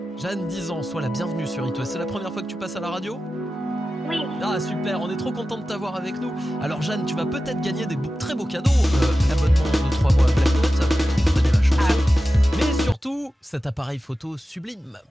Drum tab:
CC |----------------|----------------|----------------|----------------|
HH |----------------|----------------|----------------|----------------|
SD |----------------|----------------|----------------|----------------|
BD |----------------|----------------|----------------|----------------|

CC |----------------|----------------|x---------------|----------------|
HH |----------------|----------------|x-x-x-o-x-x-x-x-|x-x-x-xxxxx-oxx-|
SD |----------------|----------------|--oooo-o---oo-o-|-oooooo-oooo-ooo|
BD |----------------|----------------|o-----o--o-----o|o-----------o---|

CC |----------------|
HH |x-x-x-o-x-x-x-x-|
SD |--oooo-o---oo-o-|
BD |o-----o--o-----o|